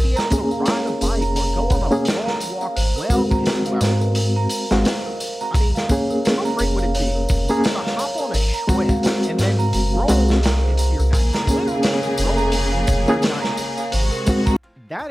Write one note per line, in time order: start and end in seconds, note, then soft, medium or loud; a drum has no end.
0.00 0.14 A#1 medium
0.00 0.15 A#4 medium
0.16 0.30 A#5 loud
0.16 snare soft
0.16 tambourine soft
0.30 1.86 A#3 medium
0.30 1.86 C#4 medium
0.30 1.87 G#4 medium
0.30 0.43 A#5 medium
0.30 kick medium
0.30 open hi-hat medium
0.30 tambourine medium
0.51 0.65 F5 medium
0.51 tambourine soft
0.66 0.85 C#5 medium
0.66 snare loud
0.66 open hi-hat medium
0.66 tambourine soft
0.86 1.00 A#4 medium
0.86 tambourine soft
1.01 1.68 F1 medium
1.01 1.20 A#4 medium
1.01 open hi-hat medium
1.01 tambourine medium
1.21 1.34 A#5 medium
1.21 tambourine soft
1.36 1.47 A#5 medium
1.36 open hi-hat medium
1.36 tambourine soft
1.56 1.70 F5 medium
1.70 1.89 F1 loud
1.70 1.90 C#5 medium
1.70 kick medium
1.70 open hi-hat medium
1.70 tambourine medium
1.91 2.05 A#3 medium
1.91 2.05 C#4 medium
1.91 2.06 G#4 medium
1.91 2.04 A#4 medium
1.91 tambourine soft
2.05 2.25 A#4 medium
2.05 snare loud
2.05 open hi-hat medium
2.05 tambourine soft
2.26 2.40 A#5 medium
2.26 snare soft
2.40 2.52 A#5 medium
2.40 open hi-hat medium
2.40 tambourine medium
2.61 2.74 F5 medium
2.61 tambourine soft
2.76 2.94 G#1 loud
2.76 2.95 C5 medium
2.76 open hi-hat medium
2.76 tambourine soft
2.96 3.09 A#4 medium
2.96 tambourine soft
3.09 4.64 G#3 medium
3.09 4.65 C4 medium
3.09 4.66 F#4 medium
3.09 3.30 A#4 medium
3.09 kick medium
3.09 open hi-hat medium
3.09 tambourine medium
3.31 3.45 A#5 medium
3.31 kick medium
3.31 tambourine soft
3.46 3.57 A#5 medium
3.46 snare loud
3.46 open hi-hat medium
3.46 tambourine medium
3.65 3.79 F5 medium
3.65 closed hi-hat soft
3.65 tambourine soft
3.81 4.47 G#2 medium
3.81 4.00 C5 medium
3.81 snare medium
3.81 open hi-hat medium
3.81 tambourine medium
4.01 4.14 A#4 medium
4.01 tambourine soft
4.15 4.35 A#4 medium
4.15 open hi-hat medium
4.15 tambourine medium
4.36 4.50 A#5 loud
4.49 4.62 A#5 medium
4.49 open hi-hat medium
4.49 tambourine medium
4.71 4.84 G#1 medium
4.71 4.85 G#3 medium
4.71 4.85 C4 medium
4.71 4.86 F#4 medium
4.71 4.84 F5 medium
4.71 snare soft
4.71 tambourine soft
4.85 5.05 C5 medium
4.85 snare loud
4.85 open hi-hat medium
4.85 tambourine soft
5.06 5.19 A#4 medium
5.20 5.39 A#4 medium
5.20 open hi-hat medium
5.20 tambourine medium
5.41 5.55 A#5 medium
5.41 tambourine soft
5.54 5.72 A#1 medium
5.54 5.67 A#5 medium
5.54 kick loud
5.54 open hi-hat medium
5.54 tambourine medium
5.75 5.88 F5 medium
5.75 snare soft
5.75 tambourine soft
5.89 7.44 A#3 medium
5.89 7.45 C#4 medium
5.89 7.45 G#4 medium
5.89 6.09 C#5 medium
5.89 kick medium
5.89 open hi-hat medium
5.89 tambourine medium
6.10 6.24 A#4 medium
6.10 tambourine soft
6.25 6.44 A#4 medium
6.25 snare loud
6.25 open hi-hat medium
6.25 tambourine soft
6.45 6.58 A#5 medium
6.45 tambourine soft
6.59 7.26 F1 medium
6.59 6.71 A#5 medium
6.59 open hi-hat medium
6.59 tambourine medium
6.79 6.93 F5 medium
6.79 tambourine soft
6.95 7.14 C#5 medium
6.95 open hi-hat medium
6.95 tambourine soft
7.15 7.28 A#4 medium
7.29 7.47 F1 loud
7.29 7.49 A#4 medium
7.29 kick medium
7.29 open hi-hat medium
7.29 tambourine medium
7.48 7.64 A#3 medium
7.48 7.64 C#4 medium
7.48 7.64 G#4 loud
7.48 7.63 A#5 medium
7.48 tambourine soft
7.64 7.76 A#5 medium
7.64 snare loud
7.64 open hi-hat medium
7.64 tambourine medium
7.85 7.98 F5 medium
7.85 snare soft
7.99 8.18 C#5 medium
7.99 open hi-hat medium
7.99 tambourine medium
8.18 8.32 A#4 medium
8.18 tambourine soft
8.33 8.51 G#1 medium
8.33 8.53 A#4 medium
8.33 open hi-hat medium
8.33 tambourine medium
8.54 8.67 A#5 medium
8.54 tambourine soft
8.67 10.05 G#3 medium
8.67 10.05 C4 medium
8.67 10.06 F#4 medium
8.67 8.80 A#5 medium
8.67 kick medium
8.67 open hi-hat medium
8.67 tambourine medium
8.89 9.02 F5 medium
8.89 kick medium
8.89 tambourine soft
9.03 9.23 C5 medium
9.03 snare loud
9.03 open hi-hat medium
9.03 tambourine medium
9.23 9.37 A#4 medium
9.23 closed hi-hat soft
9.23 tambourine soft
9.38 9.73 G#2 medium
9.38 9.57 A#4 medium
9.38 snare soft
9.38 open hi-hat medium
9.38 tambourine medium
9.59 9.72 A#5 medium
9.59 tambourine soft
9.73 10.05 F#1 medium
9.73 9.85 A#5 medium
9.73 open hi-hat medium
9.73 tambourine medium
9.94 10.07 F5 medium
10.08 10.95 C2 medium
10.08 10.36 G#3 medium
10.08 10.37 C4 medium
10.08 10.37 F#4 medium
10.08 10.26 A#4 medium
10.08 open hi-hat medium
10.08 tambourine medium
10.28 10.43 G#4 medium
10.28 snare soft
10.28 tambourine soft
10.43 10.55 A#5 medium
10.43 snare loud
10.43 open hi-hat medium
10.43 tambourine soft
10.63 10.77 C5 medium
10.77 10.96 A#5 medium
10.77 open hi-hat medium
10.77 tambourine medium
10.98 11.12 C2 medium
10.98 11.12 A#4 medium
10.98 tambourine soft
11.12 11.31 A#1 loud
11.12 13.89 C#3 medium
11.12 13.89 A#3 medium
11.12 13.89 G#4 medium
11.12 11.32 A#4 medium
11.12 kick loud
11.12 open hi-hat medium
11.12 tambourine medium
11.33 11.47 A#5 medium
11.33 snare medium
11.33 tambourine soft
11.47 13.03 A#3 medium
11.47 13.03 C#4 medium
11.47 13.04 G#4 medium
11.47 11.60 A#5 medium
11.47 kick medium
11.47 open hi-hat medium
11.47 tambourine medium
11.68 11.81 F5 medium
11.68 tambourine soft
11.83 12.02 C#5 medium
11.83 snare loud
11.83 open hi-hat medium
11.83 tambourine soft
12.03 12.16 A#4 medium
12.03 tambourine soft
12.17 12.85 F1 medium
12.17 12.37 A#4 medium
12.17 open hi-hat medium
12.17 tambourine medium
12.37 12.51 A#5 loud
12.37 tambourine soft
12.52 12.64 A#5 medium
12.52 open hi-hat medium
12.52 tambourine medium
12.72 12.86 F5 medium
12.87 13.05 F1 loud
12.87 13.06 C#5 medium
12.87 kick medium
12.87 open hi-hat medium
12.87 tambourine medium
13.06 13.22 A#3 medium
13.06 13.22 C#4 medium
13.06 13.23 G#4 medium
13.06 13.19 A#4 medium
13.06 tambourine soft
13.21 13.40 A#4 medium
13.21 snare loud
13.21 open hi-hat medium
13.21 tambourine soft
13.42 13.55 A#5 loud
13.42 snare soft
13.57 13.68 A#5 medium
13.57 open hi-hat medium
13.57 tambourine medium
13.77 13.90 F5 medium
13.77 tambourine soft
13.91 14.10 G#1 medium
13.91 14.56 C3 medium
13.91 14.56 G#3 medium
13.91 14.56 F#4 medium
13.91 14.11 C5 medium
13.91 open hi-hat medium
13.91 tambourine medium
14.11 14.25 A#4 medium
14.11 tambourine soft
14.26 14.56 G#3 medium
14.26 14.56 C4 medium
14.26 14.56 F#4 medium
14.26 14.46 A#4 medium
14.26 kick medium
14.26 open hi-hat medium
14.26 tambourine medium
14.46 14.56 A#5 loud
14.46 kick loud
14.46 tambourine soft